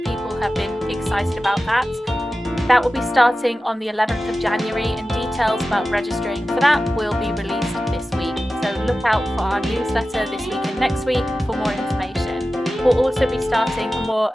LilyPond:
<<
  \new Staff \with { instrumentName = "Clean electric guitar" } { \time 4/4 \key f \major \tempo 4 = 119 a'4 a'4 a'8. bes'8. a'8 | bes'8 f'4 r2 r8 | f'4 a'4 a'8. g'8. f'8~ | f'2.~ f'8 r8 |
r8 c''8 c''4 g'4 a'4 | g'8 g'2. r8 | f'4 a'4 a'8. bes'8. bes'8 | }
  \new Staff \with { instrumentName = "Grand piano" } { \time 4/4 \key f \major <a c' f'>8 r8 <a c' f'>16 r16 <a c' e'>4 r4. | <bes d' f'>8 r16 <bes d' e'>8 r8 <bes d' f'>4 r4 r16 | <a c' f'>8 r16 <a c' f'>16 r16 <a c' f'>8 r16 <a c' f'>8 r16 <a c' f'>16 r16 <a c' f'>8 r16 | <bes d' f'>8 r16 <bes d' f'>16 r16 <bes d' f'>8 r16 <bes d' f'>8 r16 <bes d' f'>16 r16 <bes d' f'>8 r16 |
<c' e' g'>8 r16 <c' e' g'>16 r16 <c' e' a'>8 r16 <c' e' a'>8 r16 <c' e' g'>16 r16 <c' e' a'>8 r16 | <c' d' g'>8 r16 <c' d' g'>16 r16 <c' d' g'>8 r16 <c' d' g'>8 r16 <c' d' g'>16 r16 <c' d' g'>8 r16 | <c' f' a'>8 r16 <c' f' g'>16 r16 <c' f' a'>8 r16 <c' f' a'>8 r16 <c' f' a'>16 r16 <c' f' a'>8 r16 | }
  \new Staff \with { instrumentName = "Analog synth bass" } { \clef bass \time 4/4 \key f \major f,,16 r16 f,,16 f,,16 f,,16 r16 f,,16 f,,16 f,,16 f,16 f,,16 r16 f,,16 r16 f,,16 r16 | bes,,16 r16 bes,,16 bes,,16 bes,,16 r16 bes,,16 bes,,16 r2 | f,,16 r16 f,,16 r8 f,,16 f,,16 r8 f,,16 f,,16 r16 f,,16 r16 f,,16 r16 | bes,,16 r16 bes,,16 r8 bes,,16 bes,,16 r8 bes,,16 bes,,16 r16 bes,,16 r16 bes,,16 r16 |
c,16 r16 c,16 r8 c,16 c,16 r8 c,16 c,16 r16 c,16 r16 c,16 r16 | g,,16 r16 g,,16 r8 g,,16 g,,16 r8 g,,16 g,,16 r16 g,,16 r16 g,,16 r16 | f,,16 r16 f,,16 r8 f,,16 f,,16 r8 f,,16 f,,16 r16 f,,16 r16 f,,16 r16 | }
  \new DrumStaff \with { instrumentName = "Drums" } \drummode { \time 4/4 <hh bd>16 hh16 hh16 hh16 <hh bd sn>16 hh16 hh16 hh16 <hh bd>16 hh16 hh16 hh16 <hh bd sn>16 hh16 hh16 hh16 | <hh bd>16 hh16 hh16 hh16 <hh bd sn>16 hh16 hh16 hh16 r4 r4 | <cymc hh bd>16 hh16 hh16 hh16 <hh sn>16 hh16 <hh bd>16 hh16 <hh bd>16 hh16 hh16 hh16 <hh sn>16 hh16 hh16 hh16 | hh16 hh16 hh16 hh16 <hh sn>16 hh16 <hh bd>16 hh16 <hh bd>16 hh16 hh16 hh16 <hh sn>16 hh16 <hh bd>16 hh16 |
<hh bd>16 hh16 hh16 hh16 <hh sn>16 hh16 <hh bd>16 hh16 <hh bd>16 hh16 hh16 hh16 <hh sn>16 hh16 hh16 hh16 | hh16 hh16 hh16 hh16 <hh sn>16 hh16 <hh bd>16 hh16 <hh bd>16 hh16 <hh bd>16 hh16 <hh sn>16 hh16 <hh bd>16 hh16 | <hh bd>16 hh16 hh16 hh16 <hh sn>16 hh16 <hh bd>16 hh16 <hh bd>16 hh16 hh16 hh16 <hh sn>16 hh16 hh16 hh16 | }
>>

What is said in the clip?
people have been excited about that. That will be starting on the 11th of January, and details about registering for that will be released this week. So look out for our newsletter this week and next week for more information. We'll also be starting a more